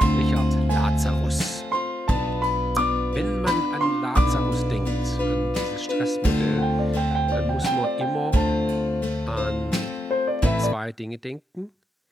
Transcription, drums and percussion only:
0.01 kick medium
0.01 ride medium
0.36 ride soft
0.71 ride soft
1.40 snare medium
1.40 ride soft
2.09 kick medium
2.09 ride soft
2.43 ride soft
2.78 ride soft
3.47 snare medium
3.47 ride soft
4.17 kick medium
4.17 ride soft
4.52 ride soft
4.86 ride soft
5.56 snare medium
5.56 ride soft
6.25 kick medium
6.25 crash medium
6.95 ride soft
7.64 snare medium
7.64 ride soft
8.34 kick medium
8.34 ride soft
8.68 ride soft
9.03 ride soft
9.73 snare medium
9.73 ride medium
10.42 kick medium
10.42 ride soft

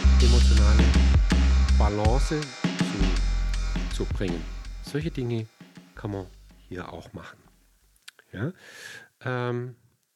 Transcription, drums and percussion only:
0.20 open hi-hat medium
0.41 ride soft
0.57 ride medium
0.79 snare medium
0.94 snare medium
0.94 ride medium
1.14 kick loud
1.30 snare loud
1.30 ride medium
1.69 ride medium
2.05 kick loud
2.05 ride medium
2.42 ride medium
2.64 snare medium
2.79 snare loud
2.79 ride medium
3.01 snare soft
3.16 ride medium
3.54 ride medium
3.76 snare soft
3.91 ride medium
4.11 kick loud
4.28 snare loud
4.28 ride loud
4.65 ride medium
4.87 snare soft
5.01 kick loud
5.01 ride loud
5.39 ride medium
5.60 snare soft
5.75 snare loud
5.75 ride medium
6.12 open hi-hat medium
6.33 ride soft
6.49 snare loud
6.49 ride medium
6.72 snare medium
6.86 snare loud
6.86 ride medium
7.23 snare loud
7.23 ride medium
7.44 snare medium
7.44 ride medium
7.52 snare medium
7.52 ride medium
7.81 ride medium

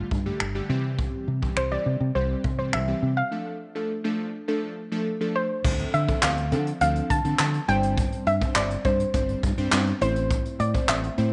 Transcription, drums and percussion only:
0.11 kick medium
0.40 finger snap loud
0.99 kick loud
1.43 kick medium
1.57 finger snap loud
2.44 kick medium
2.73 finger snap loud
5.64 kick loud
5.64 crash loud
5.79 closed hi-hat medium
5.94 closed hi-hat medium
6.08 kick medium
6.08 closed hi-hat medium
6.23 snare medium
6.23 clap loud
6.37 closed hi-hat medium
6.52 closed hi-hat medium
6.67 closed hi-hat medium
6.81 closed hi-hat medium
6.96 closed hi-hat medium
7.10 kick loud
7.10 closed hi-hat medium
7.24 closed hi-hat medium
7.39 snare loud
7.39 clap loud
7.54 closed hi-hat medium
7.68 closed hi-hat medium
7.83 closed hi-hat medium
7.97 kick loud
7.97 closed hi-hat medium
8.12 closed hi-hat medium
8.26 closed hi-hat medium
8.41 kick medium
8.41 closed hi-hat medium
8.56 snare medium
8.56 clap loud
8.70 closed hi-hat medium
8.85 kick loud
8.85 closed hi-hat medium
9.00 closed hi-hat medium
9.14 kick medium
9.14 closed hi-hat loud
9.29 closed hi-hat medium
9.43 kick loud
9.43 closed hi-hat medium
9.58 closed hi-hat medium
9.72 snare loud
9.72 clap loud
9.87 closed hi-hat soft
10.01 closed hi-hat medium
10.16 closed hi-hat medium
10.31 kick loud
10.31 closed hi-hat medium
10.45 closed hi-hat medium
10.60 closed hi-hat medium
10.74 kick medium
10.74 closed hi-hat medium
10.89 snare medium
10.89 clap loud
11.03 closed hi-hat medium
11.18 closed hi-hat medium

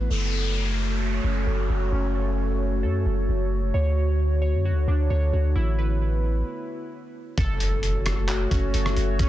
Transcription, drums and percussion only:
7.38 kick loud
7.38 closed hi-hat medium
7.60 closed hi-hat medium
7.83 closed hi-hat medium
8.06 cross-stick medium
8.06 closed hi-hat medium
8.29 clap loud
8.29 closed hi-hat medium
8.51 kick loud
8.51 closed hi-hat medium
8.74 closed hi-hat medium
8.86 cross-stick medium
8.97 closed hi-hat medium
9.19 kick loud
9.19 closed hi-hat medium

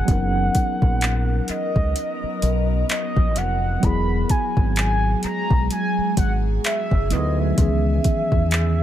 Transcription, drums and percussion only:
0.08 kick loud
0.08 closed hi-hat medium
0.55 kick medium
0.55 closed hi-hat medium
0.82 kick loud
1.01 clap loud
1.01 closed hi-hat medium
1.48 closed hi-hat medium
1.76 kick loud
1.96 closed hi-hat medium
2.42 closed hi-hat medium
2.89 clap loud
2.89 closed hi-hat medium
3.16 kick medium
3.36 closed hi-hat medium
3.83 kick loud
3.83 closed hi-hat medium
4.29 kick medium
4.29 closed hi-hat medium
4.57 kick loud
4.76 clap loud
4.76 closed hi-hat medium
5.23 closed hi-hat medium
5.50 kick loud
5.71 closed hi-hat medium
6.17 kick medium
6.17 closed hi-hat medium
6.64 clap loud
6.64 closed hi-hat medium
6.91 kick medium
7.10 closed hi-hat medium
7.58 kick loud
7.58 closed hi-hat medium
8.04 kick medium
8.04 closed hi-hat medium
8.32 kick loud
8.51 clap loud
8.51 closed hi-hat medium

